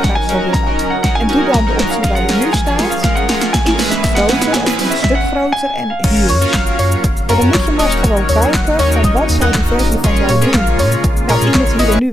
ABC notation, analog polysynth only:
X:1
M:4/4
L:1/16
Q:1/4=120
K:F#
V:1 name="Analog polysynth"
[CDFA] z [CDFA]2 z [CDFA]2 z [CDFA] z [CDFA]2 z [CDFA]2 z | [CEGA] z [CEGA]2 z [CEGc]2 z [CEGA] z [CEGA]2 z [CEGA] [G,C=EGB]2- | [G,C=EGB] z [G,CEGB]2 z [G,CEGB]2 z8 z | [CEFAc]2 z [CEFAc]4- [CEFAc] z2 [CEFAc]4 [CDFAc]2- |
[CDFAc]4 z2 [CDFAc]4 z [CDFAd]4 z | [CEGAc]2 z [CEGAc]4- [CEGAc] z2 [CEGAc]4 [C=EGBc]2 |]